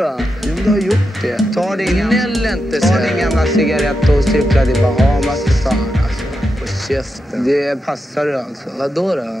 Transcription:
0.19 0.37 G1 loud
0.19 7.87 G4 medium
0.19 clap soft
0.33 7.87 A#4 medium
0.43 0.53 G1 medium
0.43 closed hi-hat medium
0.57 0.64 G1 medium
0.57 clap soft
0.57 closed hi-hat soft
0.67 high conga medium
0.81 closed hi-hat soft
0.91 1.01 G2 medium
0.91 clap soft
0.91 closed hi-hat medium
1.15 clap soft
1.15 closed hi-hat soft
1.23 7.87 A#5 medium
1.34 7.87 D5 medium
1.39 closed hi-hat medium
1.39 high conga medium
1.63 closed hi-hat soft
1.87 1.97 A#1 loud
1.87 clap medium
1.87 closed hi-hat medium
2.11 clap medium
2.11 high conga medium
2.35 2.45 G1 medium
2.35 closed hi-hat medium
2.49 2.56 G1 medium
2.49 closed hi-hat soft
2.73 closed hi-hat soft
2.83 2.93 G2 medium
2.83 clap medium
2.83 closed hi-hat medium
2.83 high conga medium
3.07 clap medium
3.21 3.28 G1 medium
3.21 closed hi-hat soft
3.31 3.41 D2 loud
3.31 closed hi-hat medium
3.45 clap medium
3.55 high conga medium
3.79 3.89 F1 medium
3.79 clap medium
3.79 closed hi-hat medium
4.03 4.21 G1 loud
4.03 kick loud
4.03 clap medium
4.27 4.37 G1 medium
4.27 clap medium
4.27 closed hi-hat loud
4.27 high conga medium
4.41 4.48 G1 medium
4.41 closed hi-hat soft
4.51 kick loud
4.51 clap medium
4.65 closed hi-hat soft
4.75 4.85 G2 medium
4.75 clap medium
4.75 closed hi-hat medium
4.99 kick loud
4.99 clap medium
4.99 closed hi-hat soft
4.99 high conga medium
5.23 clap medium
5.23 closed hi-hat loud
5.47 kick loud
5.47 clap medium
5.47 closed hi-hat soft
5.71 5.81 A#1 loud
5.71 clap medium
5.71 closed hi-hat medium
5.71 high conga medium
5.95 kick loud
5.95 clap medium
6.09 clap medium
6.19 6.29 G1 medium
6.19 clap medium
6.19 closed hi-hat loud
6.33 6.40 G1 medium
6.33 clap medium
6.33 closed hi-hat soft
6.43 kick loud
6.43 clap loud
6.43 high conga medium
6.57 clap medium
6.57 closed hi-hat soft
6.67 6.77 G2 medium
6.67 clap loud
6.67 closed hi-hat medium
6.81 clap medium
6.91 kick loud
6.91 clap loud
7.05 7.12 G1 medium
7.05 clap medium
7.05 closed hi-hat soft
7.15 7.25 D2 loud
7.15 clap loud
7.15 closed hi-hat loud
7.15 high conga medium
7.29 clap medium
7.29 closed hi-hat soft
7.39 kick loud
7.39 clap loud
7.53 clap medium
7.63 7.73 F1 medium
7.63 clap loud
7.63 closed hi-hat loud
7.77 clap loud

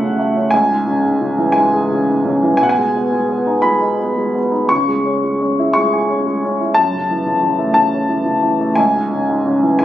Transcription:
0.00 0.47 F#2 medium
0.00 0.02 C#3 medium
0.00 0.50 C#3 soft
0.00 0.19 A3 medium
0.00 0.35 C#4 soft
0.00 0.49 C#5 soft
0.00 0.52 E5 medium
0.00 0.53 F#5 medium
0.19 0.51 A3 medium
0.36 0.52 C#4 soft
0.51 2.55 C#2 medium
0.51 1.49 G#5 medium
0.69 1.03 G#2 soft
0.87 1.20 C#3 medium
1.05 1.54 G#2 soft
1.21 1.90 C#3 medium
1.38 2.41 E3 medium
1.52 2.07 G#2 medium
1.52 2.53 G#5 medium
1.73 2.56 G#4 medium
1.91 2.24 C#3 medium
2.08 2.57 G#2 medium
2.25 2.58 C#3 medium
2.43 2.59 E3 medium
2.57 4.68 B2 medium
2.57 2.65 G#5 medium
2.63 2.71 F#5 medium
2.69 3.65 G#5 medium
2.77 3.11 G#3 soft
2.95 3.28 B3 soft
3.12 3.62 G#3 soft
3.29 3.98 B3 medium
3.47 4.50 D#4 soft
3.62 4.15 G#3 medium
3.62 4.39 B5 medium
3.82 4.68 D#5 soft
3.99 4.34 B3 soft
4.17 4.69 G#3 soft
4.35 4.69 B3 soft
4.51 4.69 D#4 soft
4.69 6.73 C#3 soft
4.69 5.71 C#6 medium
4.88 5.22 G#3 soft
5.05 5.40 C#4 soft
5.24 5.74 G#3 soft
5.42 6.08 C#4 soft
5.59 6.59 E4 soft
5.73 6.25 G#3 medium
5.73 6.79 C#6 medium
5.93 6.75 G#5 soft
6.10 6.43 C#4 soft
6.27 6.75 G#3 soft
6.44 6.76 C#4 soft
6.60 6.76 E4 soft
6.74 8.74 F#2 medium
6.74 7.71 A5 medium
6.94 7.25 C#3 soft
7.11 7.41 E3 soft
7.26 7.75 C#3 soft
7.43 8.08 E3 medium
7.59 8.59 A3 soft
7.74 8.24 C#3 medium
7.74 8.73 A5 medium
7.93 8.75 C#5 soft
8.09 8.41 E3 medium
8.26 8.76 C#3 soft
8.43 8.76 E3 medium
8.60 8.77 A3 medium
8.75 9.85 C#2 medium
8.75 9.77 G#5 medium
8.95 9.27 G#2 soft
9.11 9.44 C#3 soft
9.28 9.77 G#2 medium
9.45 9.85 C#3 medium
9.63 9.85 E3 medium
9.79 9.85 G#2 medium
9.79 9.85 G#5 medium

